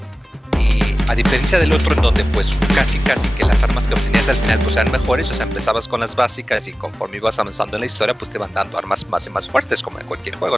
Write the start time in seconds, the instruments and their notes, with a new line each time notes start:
0.53 808-style bass G1, kick, snare
0.71 closed hi-hat
0.81 snare
1.00 snare
1.07 closed hi-hat
1.25 snare
1.44 snare, closed hi-hat
1.62 808-style bass D2
1.72 snare
1.80 closed hi-hat
1.90 snare
1.98 kick
2.16 snare, closed hi-hat
2.34 808-style bass G1, snare
2.52 closed hi-hat
2.62 snare
2.70 snare
2.81 snare
2.88 closed hi-hat
3.06 snare
3.16 kick
3.24 snare, closed hi-hat
3.42 808-style bass G1, synth drone G3 D4 G4, kick
3.52 snare
3.60 closed hi-hat
3.70 snare
3.96 snare, closed hi-hat
3.99 closed hi-hat
4.02 closed hi-hat
4.04 closed hi-hat
4.14 snare
4.32 closed hi-hat
4.43 snare
4.45 snare
4.47 snare
4.48 808-style bass D2, snare
4.61 snare
4.68 closed hi-hat
4.87 kick, snare
4.97 closed hi-hat
5.05 snare, closed hi-hat
5.23 808-style bass A#1
5.33 snare
5.41 closed hi-hat
5.51 snare
5.59 snare
5.77 808-style bass D2, snare, closed hi-hat
5.95 snare
6.06 kick
6.13 closed hi-hat
6.24 snare